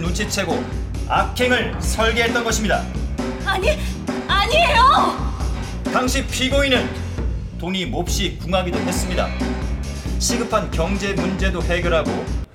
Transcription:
<<
  \new Staff \with { instrumentName = "Fingered electric bass" } { \clef bass \time 4/4 \key b \major \tempo 4 = 135 fis,,4. fis,,4 e,,4 ais,,8 | b,,8. dis,16 r8 b,,8 b,,8 cis,8 a,,8 ais,,8 | b,,8. dis,16 r8 cis,8 b,,8. dis,8 r16 cis,16 eis,,16 | fis,,8. ais,,16 r8 fis,,8 fis,,8 gis,,8 e,,8 eis,,8 |
fis,,8. ais,,16 r8 gis,,8 fis,,8. ais,,16 cis,8 fis,8 | b,,4. cis,4 b,,8. r16 ais,,16 ais,,16 | b,,8 r16 b,,16 dis,8 b,,8 fis,,8 b,8 fis,16 r16 e,,16 eis,,16 | }
  \new DrumStaff \with { instrumentName = "Drums" } \drummode { \time 4/4 <hh bd>16 sn16 hh8 <hh sn>16 sn16 <hh bd>8 <hh bd>8 <hh bd>8 sn16 tommh16 toml16 tomfh16 | <cymc bd>16 sn16 hh8 <hh sn>16 sn16 <hh bd>8 hh8 <hh bd>8 <hh sn>8 hh8 | <hh bd>8 hh8 <hh sn>16 sn16 <hh bd>8 <hh bd>16 hh16 <hh bd>8 <hh sn>16 hh16 <hho bd>8 | <hh bd>16 sn16 hh8 <hh sn>8 <hh bd>8 hh16 hh16 <hh bd>8 <hh sn>8 hho8 |
bd4 r4 bd4 r8 sn16 sn16 | <cymc bd>16 sn16 hh8 <hh sn>16 sn16 <hh bd>8 hh16 hh16 <hh bd>8 <hh sn>16 hh16 hh8 | <hh bd>16 sn16 hh8 <hh sn>16 sn16 <hh bd>8 <hh bd>16 hh16 <hh bd>8 <hh sn>8 <hh bd>8 | }
>>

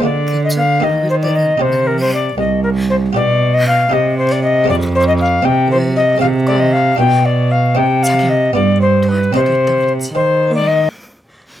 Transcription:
<<
  \new Staff \with { instrumentName = "Recorder" } { \time 6/8 \key c \minor \tempo 4. = 77 d''8. ees''16 f''8 ees''8 c''16 d''16 ees''8 | c''8 bes'16 c''16 d''8 ees''8 bes'8 c''8 | d''8. ees''16 f''8 ees''8 c''16 d''16 ees''8 | d''8 c''16 ees''16 f''8 g''8 c''8 ees''8 |
f''8 d''16 ees''16 f''8 g''8 d''8 f''8 | g''8 f''8 ees''8 d''8 c''8 b'8 | c''4. c''8. d''16 ees''8 | }
  \new Staff \with { instrumentName = "Harpsichord" } { \time 6/8 \key c \minor <aes bes f'>4. <bes g'>4. | <ees' g'>2. | <f' g'>4. <ees' g'>4. | <aes c' f'>4. <c' ees'>4. |
<aes c' f'>4. <d' f'>4. | <c' ees'>4. <b f'>4. | <c' ees'>2. | }
  \new Staff \with { instrumentName = "Harpsichord" } { \clef bass \time 6/8 \key c \minor d4. ees4. | c4. c,4. | b,4. c4. | f,4. c4. |
c4. b,4. | c4. g,4. | c4. ees4. | }
  \new Staff \with { instrumentName = "Cello" } { \clef bass \time 6/8 \key c \minor d4. ees4. | c4. c,4. | b,4. c4. | f,4. c4. |
c4. b,4. | c4. g,4. | c4. ees4. | }
>>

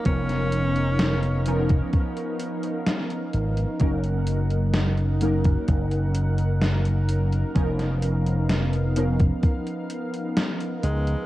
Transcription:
<<
  \new Staff \with { instrumentName = "Analog synth pad" } { \time 4/4 \key cis \mixolydian \tempo 4 = 64 << { <b ais' eis''>1 | <ais' fis''>1 | <b eis''>1 | } \\ { dis'1~ | dis'1~ | dis'1 | } >> }
  \new Staff \with { instrumentName = "Synth keys" } { \time 4/4 \key cis \mixolydian <eis b cis' dis' ais'>4. <eis b cis' dis' ais'>8 r2 | <fis ais cis' dis' ais'>4. <fis ais cis' dis' ais'>8 r2 | <eis b cis' dis' ais'>4. <eis b cis' dis' ais'>8 r2 | }
  \new Staff \with { instrumentName = "Tenor saxophone" } { \time 4/4 \key cis \mixolydian cis'2 r2 | r1 | r2. r8 gis8 | }
  \new Staff \with { instrumentName = "Slap bass" } { \clef bass \time 4/4 \key cis \mixolydian eis,,2 r4. gis,,8 | fis,,2 fis,,2 | eis,,2 r4. cis,8 | }
  \new DrumStaff \with { instrumentName = "Drums" } \drummode { \time 4/4 <hh bd>16 <hh sn>16 hh16 hh16 <hh sn>16 hh16 hh16 <hh bd>16 <hh bd>16 hh16 hh16 hh16 <hh sn>16 hh16 hh16 hh16 | <hh bd>16 hh16 hh16 hh16 <hh sn>16 hh16 hh16 <hh bd>16 <hh bd>16 hh16 hh16 hh16 <hh sn>16 hh16 hh16 hh16 | <hh bd>16 <hh sn>16 hh16 hh16 <hh sn>16 hh16 hh16 <hh bd>16 <hh bd>16 hh16 hh16 hh16 <hh sn>16 hh16 hh16 hh16 | }
>>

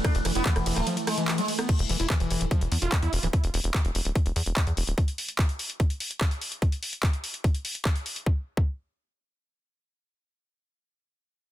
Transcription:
<<
  \new Staff \with { instrumentName = "Sitar" } { \time 4/4 \tempo 4 = 146 d'16 r8 b8 r8 a16 r8 gis16 r8 gis16 r8 | r1 | r1 | r1 |
r1 | r1 | r1 | }
  \new Staff \with { instrumentName = "Synth texture" } { \clef bass \time 4/4 <e a>1 | r1 | r1 | r1 |
r1 | r1 | r1 | }
  \new Staff \with { instrumentName = "Acid bass" } { \clef bass \time 4/4 r8 e16 e'16 e16 e16 e16 e16 f16 r8 e8 gis16 r16 b16 | r8 e16 e'16 e16 e16 e16 e16 f16 r8 f'16 r16 e'16 r16 e16 | r1 | r1 |
r1 | r1 | r1 | }
  \new Staff \with { instrumentName = "Analog synth bass" } { \clef bass \time 4/4 r16 e,,16 e,,16 e,,16 r16 e,,16 e,,16 d,,16 r2 | r16 e,,16 e,,16 e,,16 r16 e,,16 e,,16 d,,16 r16 e,,16 e,16 e,,16 r16 e,16 e,,16 d,,16 | r16 e,,16 e,,16 e,,16 r16 e,,16 e,,16 d,,16 r16 e,,16 e,16 e,,16 r16 e,16 e,,16 d,,16 | r1 |
r1 | r1 | r1 | }
  \new DrumStaff \with { instrumentName = "Drums" } \drummode { \time 4/4 <hh bd cymr ss>16 hh16 <hho cymr ss>16 hh16 <hc hh bd cymr>16 <hh ss>16 <hho cymr>16 <hh ss>16 <hh cymr>16 hh16 <hho cymr ss>16 hh16 <hc hh cymr ss>16 hh16 <hho cymr>16 <hh ss>16 | <cymc hh bd>16 hh16 hho16 hh16 <hc hh bd>16 hh16 hho16 hh16 <hh bd>16 hh16 hho16 hh16 <hc hh bd>16 hh16 hho16 hh16 | <hh bd>16 hh16 hho16 hh16 <hc hh bd>16 hh16 hho16 hh16 <hh bd>16 hh16 hho16 hh16 <hc hh bd>16 hh16 hho16 hh16 | <hh bd>16 hh16 hho16 hh16 <hc hh bd>16 hh16 hho16 hh16 <hh bd>16 hh16 hho16 hh16 <hc hh bd>16 hh16 hho16 hh16 |
<hh bd>16 hh16 hho16 hh16 <hc hh bd>16 hh16 hho16 hh16 <hh bd>16 hh16 hho16 hh16 <hc hh bd>16 hh16 hho16 hh16 | bd8. bd16 r4 r4 r4 | r4 r4 r4 r4 | }
>>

